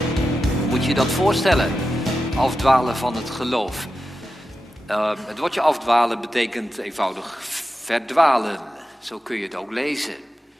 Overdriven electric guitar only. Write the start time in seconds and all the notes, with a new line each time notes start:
Already playing: E3 G3 B3 E4
0.13 G3 B3 E4
0.68 G3 B3 E4
0.95 E3 G3 B3 E4
1.50 E3 G3 B3 E4
2.04 E3 G3 B3 E4
2.31 G3 B3 E4
2.86 G3 B3 E4
3.14 E3 G3 B3 E4
3.67 F#2 C#3 F#3 A3 C#4
4.21 C#3 F#3 A3 C#4
4.50 F#3 A3 C#4
5.03 F#3 A3 C#4
5.30 C#3 F#3 A3 C#4
5.83 D3 F#3 A3 D4
6.37 D3 F#3 A3 D4
6.64 F#3 A3 D4
7.18 F#3 A3 D4
7.46 D3 F#3 A3 D4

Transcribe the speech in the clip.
Hoe moet je dat voorstellen? Afdwalen van het geloof. Uh, het woordje afdwalen betekent eenvoudig verdwalen. Zo kun je het ook lezen.